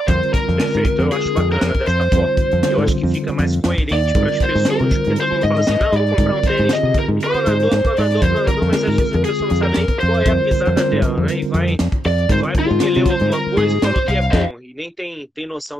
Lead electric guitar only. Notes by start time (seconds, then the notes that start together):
0.07 C5
0.33 A#4
1.12 G#4
1.52 A#4
1.88 C5
3.93 D5
4.43 C5
4.70 A#4
5.20 C5
5.43 D#5
5.71 D#5
5.96 D5
6.46 C5
6.73 D#5
6.99 A#4
7.24 C5
7.98 D5
8.22 C5
8.48 A#4
9.25 G#4
9.63 A#4
9.99 C5
12.06 D5
12.32 C5
12.59 F4
13.10 C5
13.34 A#4
13.58 G#4
13.85 C5
14.08 F5
14.31 C5 D#5 F5